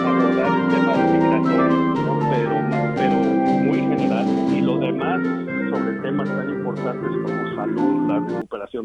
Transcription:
0.00 0.35 F2 medium
0.00 1.95 G3 medium
0.00 0.90 A#3 medium
0.00 0.89 G4 medium
0.00 0.93 A#4 medium
0.06 0.18 C5 medium
0.06 0.12 C6 medium
0.18 0.29 G3 medium
0.18 0.28 A#3 medium
0.18 0.29 D4 medium
0.18 0.44 D5 loud
0.18 0.46 D6 medium
0.18 snare medium
0.31 snare medium
0.43 0.86 F2 medium
0.43 0.55 A#4 loud
0.43 0.59 A#5 medium
0.43 concert bass drum medium
0.56 0.62 C5 medium
0.56 0.70 C6 medium
0.68 0.79 G3 medium
0.68 0.79 A#3 medium
0.68 0.79 D4 medium
0.68 0.92 A#4 loud
0.68 0.96 A#5 medium
0.68 snare medium
0.93 1.36 E2 medium
0.93 1.96 C4 medium
0.93 1.41 G4 medium
0.93 1.06 G4 medium
0.93 1.41 C5 medium
0.93 1.20 G5 medium
0.93 concert bass drum medium
0.93 snare medium
0.93 crash soft
1.06 snare medium
1.19 1.29 G3 medium
1.19 1.29 C4 medium
1.19 1.32 A#4 medium
1.19 1.34 A#5 medium
1.19 snare soft
1.32 1.45 C5 medium
1.32 1.44 C6 medium
1.44 1.87 E2 medium
1.44 1.92 G4 medium
1.44 1.93 C5 medium
1.44 1.57 E5 loud
1.44 1.57 E6 medium
1.44 concert bass drum medium
1.44 snare medium
1.58 1.69 D5 medium
1.58 1.68 D6 medium
1.69 1.79 G3 medium
1.69 1.79 C4 medium
1.69 1.81 C5 medium
1.69 1.93 C6 medium
1.69 snare medium
1.94 2.38 D2 medium
1.94 2.93 F3 medium
1.94 2.93 A#3 medium
1.94 2.92 F4 medium
1.94 2.96 A#4 medium
1.94 2.01 A#4 medium
1.94 2.01 A#5 medium
1.94 concert bass drum medium
1.94 snare medium
2.08 2.14 A#4 medium
2.08 2.22 A#5 medium
2.20 2.30 F3 medium
2.20 2.30 A#3 medium
2.20 2.30 D4 medium
2.20 2.44 A4 medium
2.20 2.48 A5 medium
2.20 snare medium
2.33 snare medium
2.45 2.88 D2 medium
2.45 2.57 G4 medium
2.45 2.70 G5 medium
2.45 concert bass drum medium
2.71 2.81 F3 medium
2.71 2.81 A#3 medium
2.71 2.81 D4 medium
2.71 2.95 F4 medium
2.71 2.94 F5 medium
2.71 snare medium
2.95 3.39 C2 medium
2.95 4.74 E3 medium
2.95 4.74 C4 medium
2.95 4.05 E4 medium
2.95 4.44 G4 medium
2.95 4.05 C5 medium
2.95 4.44 G5 medium
2.95 concert bass drum medium
2.95 snare medium
3.10 snare soft
3.22 3.31 G3 medium
3.22 3.31 C4 soft
3.22 3.31 E4 medium
3.22 snare soft
3.47 3.89 G1 medium
3.47 3.58 G3 medium
3.47 concert bass drum medium
3.47 snare medium
3.72 3.81 G3 medium
3.72 3.78 A3 medium
3.72 3.81 C4 soft
3.72 3.82 E4 soft
3.72 snare medium
3.85 3.91 A#3 medium
3.97 4.40 C2 medium
3.97 4.09 C4 medium
3.97 concert bass drum medium
3.97 snare medium
4.10 4.16 A#3 medium
4.22 4.31 G3 medium
4.22 4.46 A3 medium
4.22 4.31 C4 soft
4.22 4.81 E4 medium
4.22 4.32 E4 soft
4.47 4.86 G1 medium
4.47 4.59 G3 medium
4.47 concert bass drum medium
4.47 snare medium
4.61 4.67 G3 medium
4.73 4.83 G3 medium
4.73 4.97 A#3 medium
4.73 4.83 C4 medium
4.73 4.82 E4 soft
4.85 4.98 G4 medium
4.98 5.41 F2 medium
4.98 5.10 A4 medium
4.98 concert bass drum medium
5.10 5.23 A#4 medium
5.23 5.33 C3 soft
5.23 5.33 A3 soft
5.23 5.33 C4 soft
5.23 5.33 F4 soft
5.23 5.34 A4 medium
5.23 snare soft
5.48 5.91 C2 soft
5.48 5.60 C5 medium
5.48 concert bass drum medium
5.61 5.67 A#4 medium
5.74 5.83 C3 soft
5.74 5.84 A3 soft
5.74 5.84 C4 soft
5.74 5.83 F4 soft
5.74 5.98 A4 medium
5.74 snare soft
5.98 6.42 G1 medium
5.98 6.12 G4 medium
5.98 concert bass drum medium
6.12 6.25 A4 medium
6.24 6.35 C3 soft
6.24 6.34 G3 soft
6.24 6.34 C4 soft
6.24 6.34 E4 soft
6.24 6.50 A#4 medium
6.24 snare soft
6.50 6.93 G1 medium
6.50 6.61 G4 medium
6.50 concert bass drum medium
6.75 6.85 C3 soft
6.75 6.85 G3 soft
6.75 6.85 C4 soft
6.75 6.84 E4 soft
6.75 6.88 A4 medium
6.75 snare soft
6.90 7.02 G4 medium
7.00 7.43 A1 medium
7.00 7.13 F4 medium
7.00 concert bass drum medium
7.15 7.27 G4 medium
7.26 7.36 C3 soft
7.26 7.36 F3 soft
7.26 7.36 C4 soft
7.26 7.36 F4 soft
7.26 7.50 A4 medium
7.26 snare soft
7.51 7.94 A1 medium
7.51 7.65 F4 medium
7.51 concert bass drum medium
7.66 7.71 E4 medium
7.77 7.87 C3 soft
7.77 7.87 F3 soft
7.77 7.87 C4 soft
7.77 8.24 D4 medium
7.77 7.87 F4 soft
7.77 snare soft
8.02 8.42 A#1 medium
8.02 concert bass drum medium
8.28 8.37 D3 soft
8.28 8.37 G3 soft
8.28 8.37 A#3 soft
8.28 8.38 D4 soft
8.28 8.42 F4 medium
8.28 snare soft

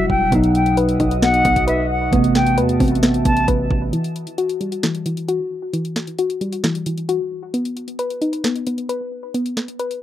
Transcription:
0.00 0.32 E3 medium
0.00 0.28 F#3 medium
0.00 0.29 G3 medium
0.00 0.32 G3 medium
0.00 0.30 E4 medium
0.00 0.32 F#4 loud
0.00 0.29 E5 medium
0.00 2.09 F#5 medium
0.00 0.28 E6 medium
0.09 0.31 E1 loud
0.09 0.31 G5 medium
0.09 kick loud
0.30 0.97 B1 loud
0.30 2.08 B2 medium
0.30 2.09 F#3 medium
0.30 1.21 B3 medium
0.30 3.89 F#4 medium
0.30 2.11 D#5 medium
0.30 2.11 D#6 medium
0.30 kick loud
0.30 closed hi-hat medium
0.35 2.10 D#4 medium
0.44 closed hi-hat medium
0.55 0.76 G5 medium
0.55 closed hi-hat medium
0.66 closed hi-hat medium
0.77 1.66 B4 loud
0.77 closed hi-hat medium
0.89 closed hi-hat medium
1.00 1.43 B1 loud
1.00 2.13 D#4 medium
1.00 kick loud
1.00 closed hi-hat medium
1.11 closed hi-hat medium
1.22 1.44 B3 medium
1.22 1.65 F#5 loud
1.22 snare loud
1.22 closed hi-hat medium
1.34 closed hi-hat medium
1.45 2.10 B1 loud
1.45 2.11 B3 medium
1.45 kick loud
1.45 closed hi-hat medium
1.56 kick loud
1.56 closed hi-hat medium
1.67 2.13 B4 loud
1.67 1.89 E5 medium
1.67 closed hi-hat medium
1.90 2.12 F#5 medium
2.11 2.59 A1 loud
2.11 3.89 C3 medium
2.11 3.90 A3 medium
2.11 3.02 B3 loud
2.11 3.91 E5 medium
2.11 3.91 A5 medium
2.11 kick loud
2.11 closed hi-hat medium
2.16 3.91 B3 medium
2.24 closed hi-hat medium
2.35 2.57 G5 medium
2.35 snare loud
2.35 closed hi-hat medium
2.47 closed hi-hat medium
2.58 2.79 E2 loud
2.58 3.47 B4 medium
2.58 closed hi-hat medium
2.69 closed hi-hat medium
2.80 3.24 A1 loud
2.80 3.93 C4 medium
2.80 kick medium
2.80 closed hi-hat medium
2.80 open hi-hat medium
2.88 closed hi-hat medium
2.95 closed hi-hat medium
3.03 3.24 B3 medium
3.03 snare loud
3.03 closed hi-hat medium
3.14 closed hi-hat medium
3.25 3.47 A1 loud
3.25 3.93 B3 medium
3.25 3.47 A5 medium
3.25 kick loud
3.25 closed hi-hat medium
3.37 closed hi-hat medium
3.48 3.70 A1 loud
3.48 3.93 B4 loud
3.48 kick loud
3.48 closed hi-hat medium
3.71 3.92 A1 loud
3.71 kick loud
3.93 4.82 E3 loud
3.93 closed hi-hat medium
4.04 closed hi-hat medium
4.16 closed hi-hat medium
4.27 closed hi-hat medium
4.38 5.27 F#4 medium
4.38 closed hi-hat medium
4.49 closed hi-hat medium
4.61 5.96 G3 medium
4.61 closed hi-hat medium
4.72 closed hi-hat medium
4.83 5.05 E3 medium
4.83 snare loud
4.83 closed hi-hat medium
4.95 closed hi-hat medium
5.06 5.72 E3 medium
5.06 closed hi-hat medium
5.17 closed hi-hat medium
5.28 6.17 F#4 medium
5.28 closed hi-hat medium
5.73 6.63 E3 loud
5.73 closed hi-hat medium
5.85 closed hi-hat medium
5.96 snare medium
5.96 closed hi-hat medium
6.07 closed hi-hat medium
6.19 7.08 F#4 medium
6.19 closed hi-hat medium
6.30 closed hi-hat medium
6.41 7.54 G3 medium
6.41 closed hi-hat medium
6.53 closed hi-hat medium
6.64 6.85 E3 medium
6.64 snare loud
6.64 closed hi-hat medium
6.75 closed hi-hat medium
6.86 7.54 E3 medium
6.86 closed hi-hat medium
6.98 closed hi-hat medium
7.09 7.54 F#4 medium
7.09 closed hi-hat medium
7.54 8.43 B3 medium
7.54 closed hi-hat medium
7.65 closed hi-hat medium
7.77 closed hi-hat medium
7.88 closed hi-hat medium
7.99 8.88 B4 loud
7.99 closed hi-hat medium
8.10 closed hi-hat medium
8.21 9.34 D#4 medium
8.21 closed hi-hat medium
8.33 closed hi-hat medium
8.44 8.66 B3 medium
8.44 snare loud
8.44 closed hi-hat medium
8.56 closed hi-hat medium
8.67 9.33 B3 medium
8.67 closed hi-hat medium
8.78 closed hi-hat medium
8.89 9.34 B4 medium
8.89 closed hi-hat medium
9.34 10.03 B3 loud
9.34 closed hi-hat medium
9.46 closed hi-hat medium
9.57 snare medium
9.57 closed hi-hat medium
9.68 closed hi-hat medium
9.79 10.03 B4 loud
9.79 closed hi-hat medium
9.91 closed hi-hat medium

